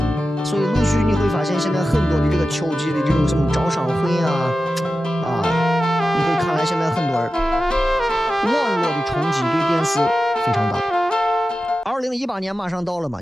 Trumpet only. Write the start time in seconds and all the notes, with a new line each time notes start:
0.59 B4
0.80 A4
1.17 G4
1.54 E4
1.74 E4
2.93 C5
3.50 A4
3.86 G4
4.06 B4
4.28 C5
5.24 G4
5.42 A4
5.51 A#4
5.81 A4
6.00 G4
6.39 F4
6.57 A4
7.33 E4
7.61 F4
7.71 C5
8.00 A#4
8.09 A4
8.30 G4
8.46 A#4
8.77 A4
8.88 G4
9.14 F4
9.23 G4
9.42 E4
9.81 G4
9.98 A4
10.07 A#4
10.34 A4
10.54 G4
10.73 G4
10.91 F4
11.11 A4